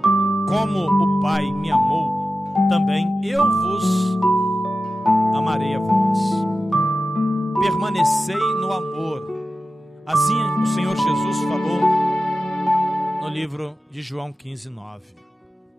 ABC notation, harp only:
X:1
M:4/4
L:1/8
Q:1/4=72
K:D
V:1 name="Harp"
G,, D, G, D B,2 G,2 | A,, F, F d A,, E, G, E | D, A, F d A2 F2 | D, A, D A F2 D2 |]